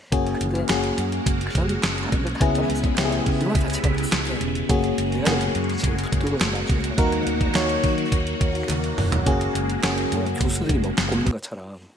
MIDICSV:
0, 0, Header, 1, 5, 480
1, 0, Start_track
1, 0, Tempo, 571429
1, 102, Time_signature, 4, 2, 24, 8
1, 9502, End_track
2, 0, Start_track
2, 0, Title_t, "FM electric piano"
2, 0, Program_c, 0, 5
2, 99, Note_on_c, 0, 58, 79
2, 102, Note_on_c, 0, 61, 70
2, 106, Note_on_c, 0, 66, 73
2, 109, Note_on_c, 0, 68, 87
2, 245, Control_c, 0, 64, 127
2, 429, Note_off_c, 0, 58, 0
2, 430, Note_off_c, 0, 61, 0
2, 433, Note_off_c, 0, 66, 0
2, 434, Note_off_c, 0, 68, 0
2, 579, Note_on_c, 0, 58, 80
2, 583, Note_on_c, 0, 61, 71
2, 586, Note_on_c, 0, 66, 75
2, 589, Note_on_c, 0, 68, 92
2, 1237, Note_off_c, 0, 58, 0
2, 1239, Note_off_c, 0, 61, 0
2, 1241, Note_off_c, 0, 66, 0
2, 1242, Note_off_c, 0, 68, 0
2, 2019, Note_on_c, 0, 59, 80
2, 2023, Note_on_c, 0, 61, 74
2, 2024, Note_on_c, 0, 49, 71
2, 2026, Note_on_c, 0, 64, 75
2, 2030, Note_on_c, 0, 68, 90
2, 2033, Control_c, 0, 64, 0
2, 2175, Control_c, 0, 64, 127
2, 2349, Note_off_c, 0, 59, 0
2, 2351, Note_off_c, 0, 61, 0
2, 2353, Note_off_c, 0, 64, 0
2, 2355, Note_off_c, 0, 68, 0
2, 2498, Note_on_c, 0, 59, 85
2, 2502, Note_on_c, 0, 61, 75
2, 2505, Note_on_c, 0, 64, 72
2, 2508, Note_on_c, 0, 67, 70
2, 2560, Note_off_c, 0, 67, 0
2, 2563, Note_on_c, 0, 68, 95
2, 2710, Note_off_c, 0, 49, 0
2, 3157, Note_off_c, 0, 59, 0
2, 3159, Note_off_c, 0, 61, 0
2, 3160, Note_off_c, 0, 64, 0
2, 3189, Note_off_c, 0, 68, 0
2, 3940, Note_on_c, 0, 58, 84
2, 3943, Note_on_c, 0, 61, 73
2, 3948, Note_on_c, 0, 66, 76
2, 3951, Note_on_c, 0, 68, 85
2, 3955, Control_c, 0, 64, 0
2, 4087, Control_c, 0, 64, 127
2, 4270, Note_off_c, 0, 58, 0
2, 4271, Note_off_c, 0, 61, 0
2, 4273, Note_off_c, 0, 66, 0
2, 4275, Note_off_c, 0, 68, 0
2, 4418, Note_on_c, 0, 58, 85
2, 4422, Note_on_c, 0, 61, 76
2, 4424, Note_on_c, 0, 66, 78
2, 4428, Note_on_c, 0, 68, 90
2, 5077, Note_off_c, 0, 58, 0
2, 5079, Note_off_c, 0, 61, 0
2, 5080, Note_off_c, 0, 66, 0
2, 5082, Note_off_c, 0, 68, 0
2, 5859, Note_on_c, 0, 58, 82
2, 5862, Note_on_c, 0, 63, 75
2, 5864, Note_on_c, 0, 51, 71
2, 5866, Note_on_c, 0, 66, 77
2, 5868, Note_on_c, 0, 70, 85
2, 5872, Control_c, 0, 64, 0
2, 6008, Control_c, 0, 64, 127
2, 6189, Note_off_c, 0, 58, 0
2, 6191, Note_off_c, 0, 63, 0
2, 6193, Note_off_c, 0, 66, 0
2, 6194, Note_off_c, 0, 70, 0
2, 6339, Note_on_c, 0, 58, 82
2, 6342, Note_on_c, 0, 63, 75
2, 6347, Note_on_c, 0, 66, 76
2, 6349, Note_on_c, 0, 73, 94
2, 6550, Note_off_c, 0, 51, 0
2, 6997, Note_off_c, 0, 58, 0
2, 6999, Note_off_c, 0, 63, 0
2, 7001, Note_off_c, 0, 66, 0
2, 7002, Note_off_c, 0, 73, 0
2, 7778, Note_on_c, 0, 58, 83
2, 7782, Note_on_c, 0, 61, 74
2, 7785, Note_on_c, 0, 66, 74
2, 7789, Note_on_c, 0, 68, 90
2, 7791, Control_c, 0, 64, 0
2, 7947, Control_c, 0, 64, 127
2, 8109, Note_off_c, 0, 58, 0
2, 8111, Note_off_c, 0, 61, 0
2, 8112, Note_off_c, 0, 66, 0
2, 8114, Note_off_c, 0, 68, 0
2, 8259, Note_on_c, 0, 58, 77
2, 8262, Note_on_c, 0, 61, 76
2, 8265, Note_on_c, 0, 66, 75
2, 8269, Note_on_c, 0, 68, 91
2, 8917, Note_off_c, 0, 58, 0
2, 8919, Note_off_c, 0, 61, 0
2, 8920, Note_off_c, 0, 66, 0
2, 8922, Note_off_c, 0, 68, 0
2, 9502, End_track
3, 0, Start_track
3, 0, Title_t, "String machine"
3, 0, Program_c, 1, 50
3, 104, Note_on_c, 1, 56, 73
3, 104, Note_on_c, 1, 58, 76
3, 104, Note_on_c, 1, 66, 85
3, 105, Note_on_c, 1, 49, 80
3, 2004, Note_off_c, 1, 58, 0
3, 2004, Note_off_c, 1, 66, 0
3, 2020, Note_on_c, 1, 59, 70
3, 2022, Note_on_c, 1, 64, 87
3, 3910, Note_off_c, 1, 56, 0
3, 3922, Note_off_c, 1, 59, 0
3, 3923, Note_off_c, 1, 64, 0
3, 3941, Note_on_c, 1, 56, 75
3, 3941, Note_on_c, 1, 58, 72
3, 3942, Note_on_c, 1, 66, 93
3, 5830, Note_off_c, 1, 49, 0
3, 5843, Note_off_c, 1, 56, 0
3, 5861, Note_on_c, 1, 51, 82
3, 5861, Note_on_c, 1, 54, 71
3, 7763, Note_off_c, 1, 51, 0
3, 7763, Note_off_c, 1, 54, 0
3, 7783, Note_on_c, 1, 49, 79
3, 7783, Note_on_c, 1, 56, 74
3, 9502, Note_off_c, 1, 49, 0
3, 9502, Note_off_c, 1, 56, 0
3, 9502, Note_off_c, 1, 58, 0
3, 9502, Note_off_c, 1, 66, 0
3, 9502, End_track
4, 0, Start_track
4, 0, Title_t, "Fingered electric bass"
4, 0, Program_c, 2, 33
4, 103, Note_on_c, 2, 30, 100
4, 276, Note_off_c, 2, 30, 0
4, 343, Note_on_c, 2, 30, 91
4, 516, Note_off_c, 2, 30, 0
4, 582, Note_on_c, 2, 30, 96
4, 755, Note_off_c, 2, 30, 0
4, 822, Note_on_c, 2, 42, 85
4, 995, Note_off_c, 2, 42, 0
4, 1060, Note_on_c, 2, 30, 91
4, 1234, Note_off_c, 2, 30, 0
4, 1303, Note_on_c, 2, 30, 98
4, 1476, Note_off_c, 2, 30, 0
4, 1542, Note_on_c, 2, 30, 93
4, 1715, Note_off_c, 2, 30, 0
4, 1783, Note_on_c, 2, 35, 82
4, 1956, Note_off_c, 2, 35, 0
4, 2023, Note_on_c, 2, 37, 97
4, 2196, Note_off_c, 2, 37, 0
4, 2263, Note_on_c, 2, 37, 84
4, 2436, Note_off_c, 2, 37, 0
4, 2502, Note_on_c, 2, 37, 95
4, 2675, Note_off_c, 2, 37, 0
4, 2743, Note_on_c, 2, 49, 85
4, 2916, Note_off_c, 2, 49, 0
4, 2981, Note_on_c, 2, 37, 97
4, 3155, Note_off_c, 2, 37, 0
4, 3224, Note_on_c, 2, 37, 98
4, 3396, Note_off_c, 2, 37, 0
4, 3462, Note_on_c, 2, 37, 95
4, 3635, Note_off_c, 2, 37, 0
4, 3701, Note_on_c, 2, 28, 84
4, 3875, Note_off_c, 2, 28, 0
4, 3944, Note_on_c, 2, 30, 106
4, 4117, Note_off_c, 2, 30, 0
4, 4183, Note_on_c, 2, 30, 88
4, 4356, Note_off_c, 2, 30, 0
4, 4423, Note_on_c, 2, 30, 96
4, 4596, Note_off_c, 2, 30, 0
4, 4663, Note_on_c, 2, 42, 84
4, 4836, Note_off_c, 2, 42, 0
4, 4902, Note_on_c, 2, 30, 94
4, 5075, Note_off_c, 2, 30, 0
4, 5144, Note_on_c, 2, 30, 90
4, 5316, Note_off_c, 2, 30, 0
4, 5382, Note_on_c, 2, 30, 96
4, 5555, Note_off_c, 2, 30, 0
4, 5623, Note_on_c, 2, 37, 87
4, 5796, Note_off_c, 2, 37, 0
4, 5864, Note_on_c, 2, 39, 105
4, 6036, Note_off_c, 2, 39, 0
4, 6101, Note_on_c, 2, 39, 85
4, 6274, Note_off_c, 2, 39, 0
4, 6340, Note_on_c, 2, 39, 95
4, 6514, Note_off_c, 2, 39, 0
4, 6583, Note_on_c, 2, 51, 89
4, 6756, Note_off_c, 2, 51, 0
4, 6821, Note_on_c, 2, 39, 90
4, 6994, Note_off_c, 2, 39, 0
4, 7064, Note_on_c, 2, 39, 86
4, 7236, Note_off_c, 2, 39, 0
4, 7300, Note_on_c, 2, 39, 95
4, 7474, Note_off_c, 2, 39, 0
4, 7540, Note_on_c, 2, 28, 80
4, 7714, Note_off_c, 2, 28, 0
4, 7784, Note_on_c, 2, 30, 107
4, 7956, Note_off_c, 2, 30, 0
4, 8021, Note_on_c, 2, 30, 88
4, 8194, Note_off_c, 2, 30, 0
4, 8262, Note_on_c, 2, 30, 92
4, 8435, Note_off_c, 2, 30, 0
4, 8502, Note_on_c, 2, 42, 88
4, 8675, Note_off_c, 2, 42, 0
4, 8741, Note_on_c, 2, 30, 87
4, 8914, Note_off_c, 2, 30, 0
4, 8983, Note_on_c, 2, 30, 87
4, 9156, Note_off_c, 2, 30, 0
4, 9223, Note_on_c, 2, 30, 98
4, 9396, Note_off_c, 2, 30, 0
4, 9463, Note_on_c, 2, 35, 78
4, 9502, Note_off_c, 2, 35, 0
4, 9502, End_track
5, 0, Start_track
5, 0, Title_t, "Drums"
5, 103, Note_on_c, 9, 36, 108
5, 104, Note_on_c, 9, 42, 85
5, 187, Note_off_c, 9, 36, 0
5, 188, Note_off_c, 9, 42, 0
5, 223, Note_on_c, 9, 42, 48
5, 307, Note_off_c, 9, 42, 0
5, 343, Note_on_c, 9, 42, 70
5, 427, Note_off_c, 9, 42, 0
5, 464, Note_on_c, 9, 42, 40
5, 548, Note_off_c, 9, 42, 0
5, 578, Note_on_c, 9, 39, 89
5, 583, Note_on_c, 9, 38, 105
5, 583, Note_on_c, 9, 42, 78
5, 662, Note_off_c, 9, 39, 0
5, 667, Note_off_c, 9, 38, 0
5, 667, Note_off_c, 9, 42, 0
5, 702, Note_on_c, 9, 42, 53
5, 786, Note_off_c, 9, 42, 0
5, 822, Note_on_c, 9, 42, 70
5, 906, Note_off_c, 9, 42, 0
5, 943, Note_on_c, 9, 42, 45
5, 1027, Note_off_c, 9, 42, 0
5, 1061, Note_on_c, 9, 36, 96
5, 1063, Note_on_c, 9, 42, 95
5, 1145, Note_off_c, 9, 36, 0
5, 1147, Note_off_c, 9, 42, 0
5, 1185, Note_on_c, 9, 42, 56
5, 1269, Note_off_c, 9, 42, 0
5, 1303, Note_on_c, 9, 36, 92
5, 1303, Note_on_c, 9, 42, 74
5, 1387, Note_off_c, 9, 36, 0
5, 1387, Note_off_c, 9, 42, 0
5, 1422, Note_on_c, 9, 42, 49
5, 1506, Note_off_c, 9, 42, 0
5, 1540, Note_on_c, 9, 39, 72
5, 1541, Note_on_c, 9, 38, 111
5, 1542, Note_on_c, 9, 42, 86
5, 1624, Note_off_c, 9, 39, 0
5, 1625, Note_off_c, 9, 38, 0
5, 1626, Note_off_c, 9, 42, 0
5, 1664, Note_on_c, 9, 42, 46
5, 1748, Note_off_c, 9, 42, 0
5, 1783, Note_on_c, 9, 36, 85
5, 1783, Note_on_c, 9, 42, 66
5, 1867, Note_off_c, 9, 36, 0
5, 1867, Note_off_c, 9, 42, 0
5, 1904, Note_on_c, 9, 42, 59
5, 1988, Note_off_c, 9, 42, 0
5, 2023, Note_on_c, 9, 36, 107
5, 2024, Note_on_c, 9, 42, 84
5, 2107, Note_off_c, 9, 36, 0
5, 2108, Note_off_c, 9, 42, 0
5, 2144, Note_on_c, 9, 42, 51
5, 2228, Note_off_c, 9, 42, 0
5, 2266, Note_on_c, 9, 42, 72
5, 2350, Note_off_c, 9, 42, 0
5, 2382, Note_on_c, 9, 36, 84
5, 2383, Note_on_c, 9, 42, 40
5, 2466, Note_off_c, 9, 36, 0
5, 2467, Note_off_c, 9, 42, 0
5, 2499, Note_on_c, 9, 39, 89
5, 2503, Note_on_c, 9, 38, 110
5, 2504, Note_on_c, 9, 42, 83
5, 2583, Note_off_c, 9, 39, 0
5, 2587, Note_off_c, 9, 38, 0
5, 2588, Note_off_c, 9, 42, 0
5, 2623, Note_on_c, 9, 42, 54
5, 2707, Note_off_c, 9, 42, 0
5, 2741, Note_on_c, 9, 42, 70
5, 2743, Note_on_c, 9, 36, 80
5, 2825, Note_off_c, 9, 42, 0
5, 2827, Note_off_c, 9, 36, 0
5, 2861, Note_on_c, 9, 42, 43
5, 2945, Note_off_c, 9, 42, 0
5, 2981, Note_on_c, 9, 36, 93
5, 2983, Note_on_c, 9, 42, 90
5, 3065, Note_off_c, 9, 36, 0
5, 3067, Note_off_c, 9, 42, 0
5, 3106, Note_on_c, 9, 42, 55
5, 3190, Note_off_c, 9, 42, 0
5, 3223, Note_on_c, 9, 36, 91
5, 3224, Note_on_c, 9, 42, 76
5, 3307, Note_off_c, 9, 36, 0
5, 3308, Note_off_c, 9, 42, 0
5, 3344, Note_on_c, 9, 42, 50
5, 3428, Note_off_c, 9, 42, 0
5, 3461, Note_on_c, 9, 39, 73
5, 3462, Note_on_c, 9, 38, 106
5, 3464, Note_on_c, 9, 42, 90
5, 3545, Note_off_c, 9, 39, 0
5, 3546, Note_off_c, 9, 38, 0
5, 3548, Note_off_c, 9, 42, 0
5, 3585, Note_on_c, 9, 42, 44
5, 3669, Note_off_c, 9, 42, 0
5, 3704, Note_on_c, 9, 42, 69
5, 3788, Note_off_c, 9, 42, 0
5, 3825, Note_on_c, 9, 42, 59
5, 3909, Note_off_c, 9, 42, 0
5, 3943, Note_on_c, 9, 36, 110
5, 3943, Note_on_c, 9, 42, 86
5, 4027, Note_off_c, 9, 36, 0
5, 4027, Note_off_c, 9, 42, 0
5, 4063, Note_on_c, 9, 42, 47
5, 4147, Note_off_c, 9, 42, 0
5, 4185, Note_on_c, 9, 42, 73
5, 4269, Note_off_c, 9, 42, 0
5, 4303, Note_on_c, 9, 42, 43
5, 4387, Note_off_c, 9, 42, 0
5, 4420, Note_on_c, 9, 39, 89
5, 4423, Note_on_c, 9, 38, 101
5, 4424, Note_on_c, 9, 42, 82
5, 4504, Note_off_c, 9, 39, 0
5, 4507, Note_off_c, 9, 38, 0
5, 4508, Note_off_c, 9, 42, 0
5, 4543, Note_on_c, 9, 42, 55
5, 4627, Note_off_c, 9, 42, 0
5, 4662, Note_on_c, 9, 42, 70
5, 4746, Note_off_c, 9, 42, 0
5, 4784, Note_on_c, 9, 42, 43
5, 4868, Note_off_c, 9, 42, 0
5, 4902, Note_on_c, 9, 36, 91
5, 4905, Note_on_c, 9, 42, 93
5, 4986, Note_off_c, 9, 36, 0
5, 4989, Note_off_c, 9, 42, 0
5, 5028, Note_on_c, 9, 42, 59
5, 5112, Note_off_c, 9, 42, 0
5, 5144, Note_on_c, 9, 36, 86
5, 5145, Note_on_c, 9, 42, 72
5, 5228, Note_off_c, 9, 36, 0
5, 5229, Note_off_c, 9, 42, 0
5, 5264, Note_on_c, 9, 42, 50
5, 5348, Note_off_c, 9, 42, 0
5, 5381, Note_on_c, 9, 39, 77
5, 5384, Note_on_c, 9, 38, 110
5, 5386, Note_on_c, 9, 42, 90
5, 5465, Note_off_c, 9, 39, 0
5, 5468, Note_off_c, 9, 38, 0
5, 5470, Note_off_c, 9, 42, 0
5, 5505, Note_on_c, 9, 42, 45
5, 5589, Note_off_c, 9, 42, 0
5, 5624, Note_on_c, 9, 36, 84
5, 5625, Note_on_c, 9, 42, 63
5, 5708, Note_off_c, 9, 36, 0
5, 5709, Note_off_c, 9, 42, 0
5, 5745, Note_on_c, 9, 42, 61
5, 5829, Note_off_c, 9, 42, 0
5, 5863, Note_on_c, 9, 36, 110
5, 5863, Note_on_c, 9, 42, 87
5, 5947, Note_off_c, 9, 36, 0
5, 5947, Note_off_c, 9, 42, 0
5, 5984, Note_on_c, 9, 42, 46
5, 6068, Note_off_c, 9, 42, 0
5, 6104, Note_on_c, 9, 42, 77
5, 6188, Note_off_c, 9, 42, 0
5, 6222, Note_on_c, 9, 36, 85
5, 6223, Note_on_c, 9, 42, 42
5, 6306, Note_off_c, 9, 36, 0
5, 6307, Note_off_c, 9, 42, 0
5, 6339, Note_on_c, 9, 39, 91
5, 6343, Note_on_c, 9, 38, 107
5, 6344, Note_on_c, 9, 42, 82
5, 6423, Note_off_c, 9, 39, 0
5, 6427, Note_off_c, 9, 38, 0
5, 6428, Note_off_c, 9, 42, 0
5, 6462, Note_on_c, 9, 42, 54
5, 6546, Note_off_c, 9, 42, 0
5, 6582, Note_on_c, 9, 42, 69
5, 6583, Note_on_c, 9, 36, 81
5, 6666, Note_off_c, 9, 42, 0
5, 6667, Note_off_c, 9, 36, 0
5, 6703, Note_on_c, 9, 42, 46
5, 6787, Note_off_c, 9, 42, 0
5, 6821, Note_on_c, 9, 36, 98
5, 6822, Note_on_c, 9, 42, 89
5, 6905, Note_off_c, 9, 36, 0
5, 6906, Note_off_c, 9, 42, 0
5, 6945, Note_on_c, 9, 42, 55
5, 7029, Note_off_c, 9, 42, 0
5, 7063, Note_on_c, 9, 36, 86
5, 7064, Note_on_c, 9, 42, 75
5, 7147, Note_off_c, 9, 36, 0
5, 7148, Note_off_c, 9, 42, 0
5, 7184, Note_on_c, 9, 42, 50
5, 7268, Note_off_c, 9, 42, 0
5, 7302, Note_on_c, 9, 39, 73
5, 7304, Note_on_c, 9, 48, 50
5, 7305, Note_on_c, 9, 42, 91
5, 7386, Note_off_c, 9, 39, 0
5, 7388, Note_off_c, 9, 48, 0
5, 7389, Note_off_c, 9, 42, 0
5, 7424, Note_on_c, 9, 42, 47
5, 7508, Note_off_c, 9, 42, 0
5, 7543, Note_on_c, 9, 45, 81
5, 7543, Note_on_c, 9, 46, 66
5, 7627, Note_off_c, 9, 45, 0
5, 7627, Note_off_c, 9, 46, 0
5, 7663, Note_on_c, 9, 43, 86
5, 7664, Note_on_c, 9, 42, 59
5, 7747, Note_off_c, 9, 43, 0
5, 7748, Note_off_c, 9, 42, 0
5, 7783, Note_on_c, 9, 36, 107
5, 7783, Note_on_c, 9, 42, 85
5, 7867, Note_off_c, 9, 36, 0
5, 7867, Note_off_c, 9, 42, 0
5, 7905, Note_on_c, 9, 42, 48
5, 7989, Note_off_c, 9, 42, 0
5, 8025, Note_on_c, 9, 42, 71
5, 8109, Note_off_c, 9, 42, 0
5, 8144, Note_on_c, 9, 42, 42
5, 8228, Note_off_c, 9, 42, 0
5, 8261, Note_on_c, 9, 38, 106
5, 8261, Note_on_c, 9, 39, 89
5, 8262, Note_on_c, 9, 42, 81
5, 8345, Note_off_c, 9, 38, 0
5, 8345, Note_off_c, 9, 39, 0
5, 8346, Note_off_c, 9, 42, 0
5, 8381, Note_on_c, 9, 42, 53
5, 8465, Note_off_c, 9, 42, 0
5, 8501, Note_on_c, 9, 42, 72
5, 8585, Note_off_c, 9, 42, 0
5, 8622, Note_on_c, 9, 42, 43
5, 8706, Note_off_c, 9, 42, 0
5, 8740, Note_on_c, 9, 36, 94
5, 8742, Note_on_c, 9, 42, 88
5, 8824, Note_off_c, 9, 36, 0
5, 8826, Note_off_c, 9, 42, 0
5, 8865, Note_on_c, 9, 42, 57
5, 8949, Note_off_c, 9, 42, 0
5, 8983, Note_on_c, 9, 36, 92
5, 8983, Note_on_c, 9, 42, 71
5, 9067, Note_off_c, 9, 36, 0
5, 9067, Note_off_c, 9, 42, 0
5, 9103, Note_on_c, 9, 42, 49
5, 9187, Note_off_c, 9, 42, 0
5, 9221, Note_on_c, 9, 38, 104
5, 9222, Note_on_c, 9, 39, 71
5, 9223, Note_on_c, 9, 42, 88
5, 9305, Note_off_c, 9, 38, 0
5, 9306, Note_off_c, 9, 39, 0
5, 9307, Note_off_c, 9, 42, 0
5, 9342, Note_on_c, 9, 42, 47
5, 9426, Note_off_c, 9, 42, 0
5, 9463, Note_on_c, 9, 36, 86
5, 9463, Note_on_c, 9, 42, 65
5, 9502, Note_off_c, 9, 36, 0
5, 9502, Note_off_c, 9, 42, 0
5, 9502, End_track
0, 0, End_of_file